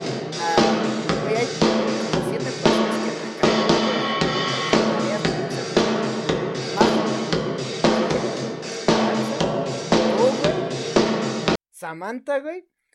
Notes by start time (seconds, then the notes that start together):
0.06 closed hi-hat
0.32 open hi-hat
0.58 kick, snare, closed hi-hat
0.83 open hi-hat
1.09 kick, closed hi-hat
1.35 open hi-hat
1.61 kick, snare, closed hi-hat
1.87 open hi-hat
2.13 kick, closed hi-hat
2.40 open hi-hat
2.65 kick, snare, closed hi-hat
2.91 open hi-hat
3.43 kick, snare, crash
3.69 kick, snare, crash
4.21 kick, crash
4.48 open hi-hat
4.73 kick, snare, closed hi-hat
4.99 open hi-hat
5.25 kick, closed hi-hat
5.50 open hi-hat
5.76 kick, snare, closed hi-hat
6.02 open hi-hat
6.29 kick, closed hi-hat
6.55 open hi-hat
6.81 kick, snare
7.06 open hi-hat
7.32 kick, closed hi-hat
7.58 open hi-hat
7.84 kick, snare, closed hi-hat
8.10 kick, open hi-hat
8.37 closed hi-hat
8.62 open hi-hat
8.88 kick, snare, closed hi-hat
9.14 open hi-hat
9.40 kick, closed hi-hat
9.66 open hi-hat
9.92 kick, snare, closed hi-hat
10.18 open hi-hat
10.44 kick, closed hi-hat
10.70 open hi-hat
10.96 kick, snare, closed hi-hat
11.22 open hi-hat
11.48 kick, snare